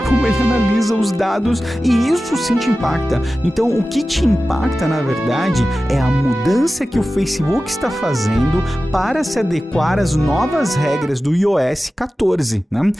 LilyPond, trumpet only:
\new Staff \with { instrumentName = "Trumpet" } { \time 3/4 \key c \major \tempo 4 = 130 c''2~ c''8 r8 | \key e \minor r4 g'8 a'8 b'8 a'8 | g'4 r2 | r4 a'4 cis''8 cis''8 |
b'8 a'8 b'8 b'4 r8 | r4 g'8 a'8 b'8 a'8 | g'4 r2 | r4 fis'4 b'8. a'16 | }